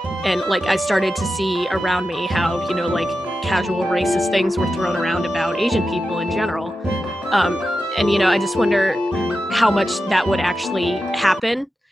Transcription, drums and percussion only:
0.04 bodhran
0.23 bodhran
0.42 bodhran
0.61 bodhran
0.80 bodhran
0.99 bodhran
1.18 bodhran
1.37 bodhran
1.55 bodhran
1.73 bodhran
1.94 bodhran
2.12 bodhran
2.30 bodhran
2.49 bodhran
2.69 bodhran
2.87 bodhran
3.06 bodhran
3.24 bodhran
3.44 bodhran
3.63 bodhran
3.82 bodhran
4.00 bodhran
4.20 bodhran
4.39 bodhran
4.57 bodhran
4.76 bodhran
4.96 bodhran
5.14 bodhran
5.33 bodhran
5.52 bodhran
5.72 bodhran
5.90 bodhran
6.09 bodhran
6.28 bodhran
6.47 bodhran
6.66 bodhran
6.84 bodhran
7.04 bodhran
7.22 bodhran
7.41 bodhran
7.61 bodhran
7.98 bodhran
8.16 bodhran
8.36 bodhran
8.55 bodhran
8.74 bodhran
9.12 bodhran
9.31 bodhran
9.50 bodhran
9.69 bodhran
9.87 bodhran
10.26 bodhran
10.45 bodhran
10.63 bodhran
10.83 bodhran
11.02 bodhran
11.20 bodhran

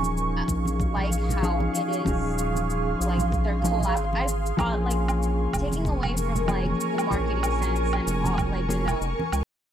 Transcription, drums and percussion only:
0.03 high conga, shaker
0.17 shaker
0.48 kick, shaker
0.65 high conga, shaker
0.80 kick, shaker
0.97 low conga
1.11 high conga, shaker
1.29 low conga, shaker
1.44 shaker
1.60 high conga
1.75 shaker
1.93 shaker
2.05 kick, high conga, shaker
2.38 shaker
2.55 high conga, shaker
2.70 shaker
3.02 shaker
3.18 high conga, low conga, shaker
3.32 kick, low conga, shaker
3.63 high conga, shaker
3.81 low conga, shaker
3.97 shaker
4.13 high conga
4.28 shaker
4.46 shaker
4.58 kick, high conga, low woodblock, shaker
4.91 shaker
5.08 high conga, low woodblock, shaker
5.23 shaker
5.53 kick, low woodblock, shaker
5.72 high conga, shaker
5.85 kick, shaker
6.03 low conga, low woodblock
6.17 high conga, shaker
6.35 low conga, shaker
6.48 low woodblock, shaker
6.66 high conga
6.81 shaker
6.98 low woodblock, shaker
7.11 kick, high conga, shaker
7.43 low woodblock, shaker
7.62 high conga, shaker
7.76 shaker
7.93 low woodblock
8.08 shaker
8.24 high conga, low conga, shaker
8.38 kick, low conga, low woodblock, shaker
8.70 high conga, shaker
8.87 low conga, low woodblock, shaker
9.02 shaker
9.20 high conga
9.33 low woodblock, shaker

